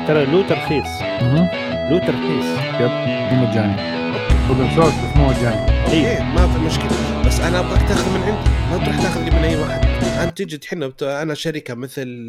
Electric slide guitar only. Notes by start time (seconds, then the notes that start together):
0.51 F#5
0.67 G#5
0.85 F#5
1.03 E5
1.19 C#5
1.36 E5
1.54 C#5
1.71 E5
2.23 G4
2.41 B4
2.58 D5
2.73 E5
3.78 D5
3.94 B4
4.13 B4
4.63 F#5
4.81 G#5
4.99 F#5
5.19 E5
5.36 C#5
5.51 E5
5.69 C#5
5.87 E5
8.82 F#5
9.00 G#5
9.17 F#5
9.33 E5
9.50 C#5
9.69 E5
9.87 C#5
10.03 E5